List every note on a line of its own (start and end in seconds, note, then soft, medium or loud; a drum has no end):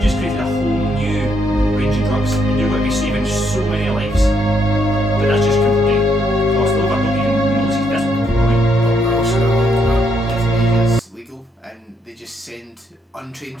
0.00 4.10 G#1 soft
0.00 4.10 G#2 soft
0.00 0.89 C4 medium
0.00 4.10 G#4 soft
0.00 4.10 C5 soft
0.00 1.02 F5 soft
0.00 taiko soft
1.06 2.06 D#4 medium
1.06 4.14 D#5 soft
1.57 taiko soft
2.08 3.11 C4 medium
3.10 3.45 G#3 medium
4.13 8.24 G#1 medium
4.13 8.24 G#2 soft
4.13 5.15 D#4 medium
4.13 8.24 C#5 soft
4.13 8.25 F5 soft
4.13 taiko soft
5.18 6.22 G#4 medium
6.20 6.88 G4 medium
6.89 7.24 C4 medium
7.24 8.28 C#4 medium
8.27 10.99 A#1 medium
8.27 10.99 A#2 medium
8.27 9.32 F4 medium
8.27 10.99 A#4 soft
8.27 10.99 C#5 medium
8.27 10.99 F5 medium
8.27 taiko soft
9.32 10.21 G4 medium
9.85 taiko soft
10.38 10.99 F4 medium